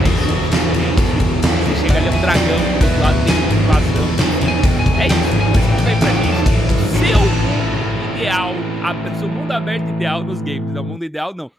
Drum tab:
CC |x---------------|----------------|----------------|--------------x-|
RD |x-x-x-x-x-x-x-x-|x-x-x-x-x-x-x-x-|x-x-x-x-x-x-x-x-|x-x-x-x-x-x-----|
SD |----o-------o---|----o-------o---|----o-------o---|----o-------oo--|
BD |o-------o-o-----|o-------o-o-----|o-------o-o-----|o-------o-o---o-|

CC |----------------|----------------|
RD |----------------|----------------|
SD |----------------|----------------|
BD |----------------|----------------|